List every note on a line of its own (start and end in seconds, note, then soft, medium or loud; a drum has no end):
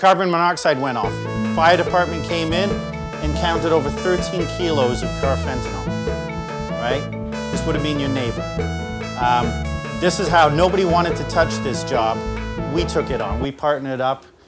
0.56 0.65 B4 medium
0.63 1.04 A4 loud
1.03 1.33 A1 loud
1.03 1.28 B4 loud
1.03 cowbell loud
1.03 claves medium
1.25 1.59 A3 medium
1.25 1.59 A4 medium
1.25 1.59 B4 medium
1.25 1.67 C#5 medium
1.34 1.55 A2 loud
1.45 cowbell medium
1.56 1.86 A1 medium
1.66 2.00 E3 medium
1.66 2.01 E4 medium
1.66 1.90 D5 loud
1.66 2.01 E5 medium
1.86 2.17 E2 loud
1.86 2.29 E5 loud
1.86 cowbell loud
1.86 claves medium
2.07 2.42 A3 medium
2.07 2.42 A4 medium
2.07 2.43 B4 medium
2.18 2.48 A1 medium
2.29 2.49 C#5 loud
2.29 cowbell medium
2.29 claves medium
2.49 2.70 A2 medium
2.49 2.67 E3 medium
2.49 2.67 E4 medium
2.49 2.90 D5 loud
2.49 2.67 E5 medium
2.70 3.01 D2 loud
2.70 3.05 E3 medium
2.70 3.05 E4 medium
2.70 3.05 E5 medium
2.70 cowbell loud
2.92 3.93 A4 loud
2.92 claves medium
3.03 3.23 D3 loud
3.13 3.30 A3 medium
3.13 3.30 A4 medium
3.13 3.30 D5 medium
3.13 cowbell medium
3.23 3.53 D2 medium
3.33 3.68 E3 medium
3.33 3.68 E4 loud
3.33 3.68 E5 medium
3.55 3.85 A1 loud
3.55 cowbell loud
3.76 3.93 A3 medium
3.76 3.93 A4 medium
3.76 3.94 D5 medium
3.76 claves medium
3.87 4.17 D2 medium
3.97 4.14 A3 medium
3.97 4.14 A4 medium
3.97 4.36 D5 loud
3.97 4.15 D5 medium
3.97 cowbell medium
4.18 4.38 D3 loud
4.18 4.52 E3 medium
4.18 4.53 E4 medium
4.18 4.53 E5 medium
4.18 cowbell medium
4.39 4.69 A1 loud
4.39 4.62 E5 loud
4.39 cowbell loud
4.39 claves medium
4.59 4.94 A3 medium
4.59 4.95 A4 medium
4.59 4.95 B4 medium
4.59 5.04 F#5 loud
4.71 4.91 A2 loud
4.81 cowbell medium
4.92 5.22 A1 medium
5.02 5.37 E3 medium
5.02 5.37 E4 medium
5.02 5.46 E5 loud
5.02 5.37 E5 medium
5.23 5.53 E2 loud
5.23 cowbell loud
5.23 claves medium
5.44 5.79 A3 medium
5.44 5.79 A4 medium
5.44 5.89 A4 loud
5.44 5.79 B4 medium
5.55 5.84 A1 medium
5.65 cowbell medium
5.65 claves medium
5.86 6.06 A2 loud
5.86 6.03 E3 medium
5.86 6.04 E4 medium
5.86 6.31 B4 loud
5.86 6.04 E5 medium
6.06 6.37 D2 loud
6.06 6.42 E3 medium
6.06 6.42 E4 medium
6.06 6.42 E5 medium
6.06 cowbell loud
6.29 6.71 A4 medium
6.29 claves medium
6.37 6.58 D3 loud
6.49 6.66 A3 medium
6.49 6.66 A4 medium
6.49 6.67 D5 medium
6.49 cowbell medium
6.59 6.89 D2 medium
6.69 7.04 E3 medium
6.69 7.04 E4 medium
6.69 7.06 D5 loud
6.69 7.04 E5 loud
6.90 7.20 A1 loud
6.90 cowbell loud
7.12 7.29 A3 medium
7.12 7.29 A4 medium
7.12 7.30 D5 medium
7.12 claves medium
7.22 7.52 D2 medium
7.32 7.50 A3 medium
7.32 7.50 A4 medium
7.32 7.78 B4 loud
7.32 7.50 D5 medium
7.32 cowbell medium
7.53 7.73 B1 medium
7.53 7.88 E3 medium
7.53 7.88 E4 medium
7.53 7.88 E5 medium
7.53 cowbell medium
7.74 8.04 A1 loud
7.74 7.98 C#5 loud
7.74 cowbell loud
7.74 claves medium
7.95 8.30 A3 medium
7.95 8.30 A4 medium
7.95 8.30 B4 medium
7.95 8.40 D5 loud
8.05 8.25 A2 loud
8.17 cowbell medium
8.26 8.56 A1 medium
8.37 8.72 E3 medium
8.37 8.72 E4 medium
8.37 8.72 E5 medium
8.37 8.58 E5 loud
8.57 8.88 E2 loud
8.57 8.98 F#5 loud
8.57 cowbell loud
8.57 claves medium
8.78 9.13 A3 medium
8.78 9.14 A4 medium
8.78 9.14 B4 medium
8.89 9.19 A1 medium
9.01 9.24 E5 loud
9.01 cowbell medium
9.01 claves medium
9.21 9.41 A1 medium
9.21 9.39 E3 medium
9.21 9.39 E4 medium
9.21 9.39 E5 medium
9.21 9.64 F#5 loud
9.41 9.72 D2 loud
9.41 9.77 E3 medium
9.41 9.77 E4 medium
9.41 9.77 E5 medium
9.41 cowbell loud
9.64 10.71 C#5 loud
9.64 claves medium
9.73 9.94 D3 medium
9.84 10.01 A3 medium
9.84 10.01 A4 medium
9.84 10.02 D5 medium
9.84 cowbell medium
9.94 10.25 D2 medium
10.05 10.40 E3 medium
10.05 10.40 E4 medium
10.05 10.40 E5 medium
10.27 10.57 A1 loud
10.27 cowbell loud
10.47 10.64 A3 medium
10.47 10.65 A4 medium
10.47 10.65 D5 medium
10.47 claves medium
10.58 10.88 D2 medium
10.68 10.86 A3 medium
10.68 10.86 A4 medium
10.68 11.13 A4 medium
10.68 10.86 D5 medium
10.68 cowbell medium
10.89 11.09 E2 loud
10.89 11.24 E3 medium
10.89 11.24 E4 medium
10.89 11.24 E5 medium
10.89 cowbell medium
11.10 11.40 A1 loud
11.10 11.32 B4 medium
11.10 cowbell loud
11.10 claves medium
11.31 11.66 A3 medium
11.31 11.66 A4 medium
11.31 11.66 B4 medium
11.31 11.76 C#5 medium
11.41 11.61 A2 loud
11.52 cowbell medium
11.63 11.92 A1 medium
11.73 12.07 E3 medium
11.73 12.07 E4 medium
11.73 11.96 B4 medium
11.73 12.08 E5 medium
11.94 12.24 E2 loud
11.94 12.39 A4 medium
11.94 cowbell loud
11.94 claves medium
12.15 12.49 A3 medium
12.15 12.49 A4 medium
12.15 12.49 B4 medium
12.26 12.55 A1 medium
12.36 12.60 B4 medium
12.36 cowbell medium
12.36 claves medium
12.57 12.77 A1 medium
12.57 12.74 E3 medium
12.57 12.75 E4 medium
12.57 13.45 A4 medium
12.57 12.75 E5 medium
12.78 13.08 D2 loud
12.78 13.13 E3 medium
12.78 13.13 E4 medium
12.78 13.13 E5 medium
12.78 cowbell loud
13.00 claves medium
13.10 13.29 D3 loud
13.20 13.37 A3 medium
13.20 13.37 A4 medium
13.20 13.37 D5 medium
13.20 cowbell medium
13.30 13.45 D2 medium
13.40 13.45 E3 medium
13.40 13.45 E4 medium
13.40 13.45 E5 medium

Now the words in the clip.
carbon monoxide went off. Fire department came in and counted over 13 kilos of carfentanil, right? This would have been your neighbor. Um, this is how nobody wanted to touch this job we took it on. We partnered up.